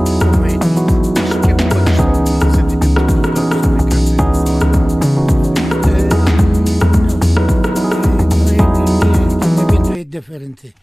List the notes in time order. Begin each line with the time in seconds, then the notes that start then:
Already playing: E2 F#3 B3 D#4 E4 F#4 G#4
0.06 open hi-hat, shaker
0.20 E2, cross-stick, shaker
0.33 kick, shaker
0.49 shaker
0.61 E3, open hi-hat, shaker
0.76 F#3 B3 D#4 E4 F#4, shaker
0.88 kick, shaker
1.04 shaker
1.16 E2 F#3 B3 D#4 E4 B4, snare, open hi-hat, shaker
1.31 cross-stick, shaker
1.43 E2 C#5 F#5, kick, shaker
1.59 B4 E5, snare, shaker
1.71 F#2, cross-stick, open hi-hat, shaker
1.86 E2 G#4 D#5, snare, shaker
1.98 C#2 E3 B3 C#4 D#4 G#4, kick, shaker
2.14 shaker
2.26 open hi-hat, shaker
2.41 C#2, cross-stick, shaker
2.53 kick, shaker
2.69 shaker
2.81 C#2, open hi-hat, shaker
2.96 E3 B3 C#4 D#4 F#4, cross-stick
3.09 kick, shaker
3.24 cross-stick, shaker
3.36 E3 B3 C#4 D#4 G#4, open hi-hat, shaker
3.51 cross-stick, shaker
3.63 kick, shaker
3.79 B1, shaker
3.91 B1, open hi-hat, shaker
4.06 shaker
4.19 C#2 E3 B3 C#4 D#4 G#4, kick, shaker
4.34 shaker
4.46 open hi-hat, shaker
4.61 C#2, cross-stick, shaker
4.73 kick, shaker
4.89 shaker
5.01 C#3, open hi-hat, shaker
5.16 E3 B3 C#4 D#4 F#4
5.29 kick, shaker
5.44 G#4 C#5, shaker
5.56 C#2, snare, open hi-hat, shaker
5.71 F#4 B4, cross-stick, shaker
5.83 C#2 D#4 G#4, kick, shaker
5.99 B3 E4, shaker
6.11 E2 F#3 B3 D#4 E4 G#4, cross-stick, open hi-hat, shaker
6.27 D#2, snare, shaker
6.39 E2, kick, shaker
6.54 shaker
6.66 open hi-hat, shaker
6.81 E2, cross-stick, shaker
6.93 kick, shaker
7.09 shaker
7.21 E2, open hi-hat, shaker
7.36 F#3 B3 D#4 E4 B4, cross-stick
7.49 kick, shaker
7.64 cross-stick, shaker
7.76 F#3 B3 D#4 E4 F#4, open hi-hat, shaker
7.84 G#4
7.92 cross-stick, shaker
8.03 kick, shaker
8.19 D#2, shaker
8.31 D#2, open hi-hat, shaker
8.47 shaker
8.59 E2 F#3 B3 D#4 E4 G#4, kick, shaker
8.74 shaker
8.87 open hi-hat, shaker
9.01 E2, cross-stick, shaker
9.14 kick, shaker
9.30 shaker
9.42 E3, open hi-hat, shaker
9.57 F#3 B3 D#4 E4 G#4, shaker
9.69 E2, kick, shaker
9.84 shaker